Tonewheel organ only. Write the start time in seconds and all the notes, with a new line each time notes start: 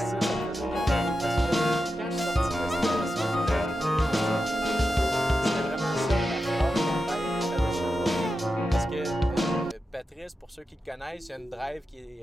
Already playing: F#3 D#4 F#4 A#4
0.86 F3 C#4 F4 A#4
3.47 A3 C4 D#4 G#4
6.08 F3 C#4 F4 A#4